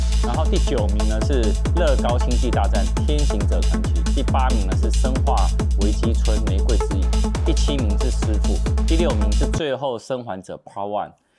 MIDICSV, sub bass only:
0, 0, Header, 1, 2, 480
1, 0, Start_track
1, 0, Tempo, 437956
1, 1813, Time_signature, 4, 2, 24, 8
1, 10504, End_track
2, 0, Start_track
2, 0, Title_t, "Sub bass"
2, 0, Program_c, 0, 38
2, 133, Note_on_c, 0, 33, 101
2, 250, Note_off_c, 0, 33, 0
2, 257, Note_on_c, 0, 33, 79
2, 370, Note_off_c, 0, 33, 0
2, 497, Note_on_c, 0, 33, 74
2, 606, Note_off_c, 0, 33, 0
2, 613, Note_on_c, 0, 33, 102
2, 729, Note_off_c, 0, 33, 0
2, 736, Note_on_c, 0, 33, 85
2, 850, Note_off_c, 0, 33, 0
2, 1094, Note_on_c, 0, 33, 95
2, 1210, Note_off_c, 0, 33, 0
2, 1217, Note_on_c, 0, 33, 79
2, 1331, Note_off_c, 0, 33, 0
2, 1573, Note_on_c, 0, 33, 104
2, 1689, Note_off_c, 0, 33, 0
2, 1696, Note_on_c, 0, 33, 79
2, 1810, Note_off_c, 0, 33, 0
2, 2053, Note_on_c, 0, 33, 97
2, 2170, Note_off_c, 0, 33, 0
2, 2177, Note_on_c, 0, 33, 77
2, 2291, Note_off_c, 0, 33, 0
2, 2417, Note_on_c, 0, 33, 72
2, 2526, Note_off_c, 0, 33, 0
2, 2533, Note_on_c, 0, 33, 99
2, 2650, Note_off_c, 0, 33, 0
2, 2657, Note_on_c, 0, 33, 81
2, 2771, Note_off_c, 0, 33, 0
2, 3013, Note_on_c, 0, 33, 97
2, 3130, Note_off_c, 0, 33, 0
2, 3137, Note_on_c, 0, 33, 82
2, 3251, Note_off_c, 0, 33, 0
2, 3493, Note_on_c, 0, 33, 101
2, 3609, Note_off_c, 0, 33, 0
2, 3616, Note_on_c, 0, 33, 80
2, 3730, Note_off_c, 0, 33, 0
2, 3973, Note_on_c, 0, 33, 96
2, 4089, Note_off_c, 0, 33, 0
2, 4096, Note_on_c, 0, 33, 78
2, 4210, Note_off_c, 0, 33, 0
2, 4337, Note_on_c, 0, 33, 78
2, 4446, Note_off_c, 0, 33, 0
2, 4453, Note_on_c, 0, 33, 101
2, 4570, Note_off_c, 0, 33, 0
2, 4577, Note_on_c, 0, 33, 85
2, 4690, Note_off_c, 0, 33, 0
2, 4932, Note_on_c, 0, 33, 99
2, 5050, Note_off_c, 0, 33, 0
2, 5056, Note_on_c, 0, 33, 79
2, 5170, Note_off_c, 0, 33, 0
2, 5411, Note_on_c, 0, 33, 99
2, 5528, Note_off_c, 0, 33, 0
2, 5535, Note_on_c, 0, 33, 81
2, 5649, Note_off_c, 0, 33, 0
2, 5890, Note_on_c, 0, 33, 98
2, 6007, Note_off_c, 0, 33, 0
2, 6014, Note_on_c, 0, 33, 82
2, 6129, Note_off_c, 0, 33, 0
2, 6256, Note_on_c, 0, 33, 76
2, 6364, Note_off_c, 0, 33, 0
2, 6371, Note_on_c, 0, 33, 101
2, 6490, Note_off_c, 0, 33, 0
2, 6496, Note_on_c, 0, 33, 83
2, 6610, Note_off_c, 0, 33, 0
2, 6852, Note_on_c, 0, 33, 99
2, 6970, Note_off_c, 0, 33, 0
2, 6977, Note_on_c, 0, 33, 86
2, 7090, Note_off_c, 0, 33, 0
2, 7332, Note_on_c, 0, 33, 100
2, 7450, Note_off_c, 0, 33, 0
2, 7457, Note_on_c, 0, 33, 79
2, 7571, Note_off_c, 0, 33, 0
2, 7813, Note_on_c, 0, 33, 103
2, 7931, Note_off_c, 0, 33, 0
2, 7937, Note_on_c, 0, 33, 78
2, 8051, Note_off_c, 0, 33, 0
2, 8176, Note_on_c, 0, 33, 76
2, 8286, Note_off_c, 0, 33, 0
2, 8293, Note_on_c, 0, 33, 101
2, 8410, Note_off_c, 0, 33, 0
2, 8416, Note_on_c, 0, 33, 82
2, 8530, Note_off_c, 0, 33, 0
2, 8773, Note_on_c, 0, 33, 96
2, 8889, Note_off_c, 0, 33, 0
2, 8896, Note_on_c, 0, 33, 83
2, 9010, Note_off_c, 0, 33, 0
2, 9251, Note_on_c, 0, 33, 94
2, 9370, Note_off_c, 0, 33, 0
2, 9376, Note_on_c, 0, 33, 80
2, 9490, Note_off_c, 0, 33, 0
2, 9732, Note_on_c, 0, 33, 101
2, 9850, Note_off_c, 0, 33, 0
2, 9856, Note_on_c, 0, 33, 85
2, 9970, Note_off_c, 0, 33, 0
2, 10096, Note_on_c, 0, 33, 80
2, 10206, Note_off_c, 0, 33, 0
2, 10213, Note_on_c, 0, 33, 103
2, 10330, Note_off_c, 0, 33, 0
2, 10337, Note_on_c, 0, 33, 82
2, 10450, Note_off_c, 0, 33, 0
2, 10504, End_track
0, 0, End_of_file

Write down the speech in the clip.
然后第九名呢是《乐高星际大战：天行者传奇》，第八名呢是《生化危机村：玫瑰之影》，第七名是《师傅》，第六名是《最后生还者 Part One》，